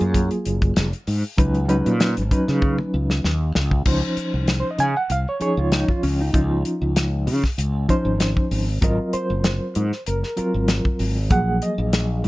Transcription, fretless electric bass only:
0.01 0.28 F#2 medium
0.46 0.74 F#1 medium
0.77 0.91 F1 loud
1.07 1.22 G#2 medium
1.38 1.81 C#2 medium
1.86 2.14 A#2 medium
2.17 2.30 G#1 medium
2.48 2.76 C#3 medium
2.94 3.21 C#2 medium
3.24 3.52 D#2 medium
3.56 3.83 C#2 medium
3.86 4.01 C#2 medium
4.17 muted fretless electric bass stroke soft
4.34 4.62 C2 medium
4.78 4.94 C#3 medium
5.10 5.25 C2 medium
5.41 muted fretless electric bass stroke soft
5.57 5.85 C#2 medium
6.03 6.31 C#2 medium
6.34 6.62 C#2 medium
6.82 7.28 C#2 medium
7.27 7.42 C#3 medium
7.58 7.86 C#2 medium
8.05 8.33 G#1 medium
8.51 8.79 G#1 medium
8.82 8.97 G#1 medium
9.13 muted fretless electric bass stroke soft
9.30 9.58 F#1 medium
9.76 9.91 G#2 medium
10.07 10.22 F#1 medium
10.38 muted fretless electric bass stroke soft
10.54 10.82 G#1 medium
11.00 11.28 G#1 medium
11.30 11.59 A#1 medium
11.78 12.26 A#1 medium
12.24 12.27 A#2 medium

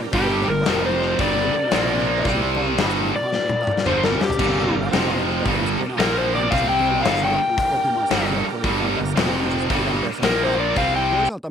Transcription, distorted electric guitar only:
0.13 0.47 G2 medium
0.13 0.47 D3 medium
0.13 0.48 G3 loud
0.48 0.63 G2 medium
0.48 0.63 D3 medium
0.66 1.18 F2 medium
0.66 1.19 C3 medium
0.66 1.19 F3 loud
1.18 1.52 G2 medium
1.18 1.53 D3 loud
1.18 1.54 G3 loud
1.54 muted distorted electric guitar stroke medium
1.71 2.25 A#2 medium
1.71 2.25 F3 medium
1.71 2.25 A#3 medium
2.26 2.79 C3 medium
2.26 2.79 G3 medium
2.26 2.79 C4 medium
2.78 3.12 G2 medium
2.78 3.13 D3 medium
2.78 3.13 G3 loud
3.86 4.19 G2 medium
3.86 4.20 D3 medium
3.86 4.20 G3 medium
4.21 muted distorted electric guitar stroke medium
4.39 4.72 G2 medium
4.39 4.73 D3 medium
4.39 4.73 G3 medium
4.74 4.88 G2 medium
4.74 4.89 D3 medium
4.93 5.45 F2 medium
4.93 5.45 C3 medium
4.93 5.45 F3 medium
5.46 5.79 G2 medium
5.46 5.79 D3 loud
5.46 5.80 G3 loud
5.80 muted distorted electric guitar stroke medium
5.97 6.50 A#2 medium
5.97 6.50 F3 medium
5.97 6.51 A#3 medium
6.50 7.03 C3 medium
6.50 7.03 G3 medium
6.50 7.04 C4 medium
7.03 7.37 G2 medium
7.03 7.38 D3 medium
7.03 7.38 G3 medium
8.11 8.44 G2 loud
8.11 8.45 D3 medium
8.11 8.45 G3 medium
8.46 muted distorted electric guitar stroke medium
8.64 8.97 G2 loud
8.64 8.97 D3 medium
8.64 8.98 G3 loud
8.98 9.13 G2 medium
8.98 9.13 D3 medium
9.16 9.69 F2 loud
9.16 9.69 C3 medium
9.16 9.70 F3 loud
9.69 10.03 G2 loud
9.69 10.04 D3 medium
9.69 10.04 G3 loud
10.05 muted distorted electric guitar stroke medium
10.22 10.75 A#2 medium
10.22 10.76 F3 medium
10.22 10.76 A#3 medium
10.76 11.29 C3 medium
10.76 11.29 G3 medium
10.76 11.29 C4 medium

